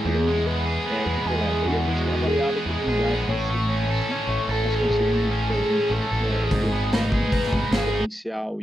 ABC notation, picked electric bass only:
X:1
M:4/4
L:1/16
Q:1/4=149
K:E
V:1 name="Picked electric bass" clef=bass
E,,8 z2 E,, z E,,4 | E,,8 z2 E,, z ^A,,,4 | A,,,8 z2 A,,, z A,,,4 | A,,,8 z2 A,,, z A,,,4 |
G,,,8 z2 G,,, z G,,,4 |]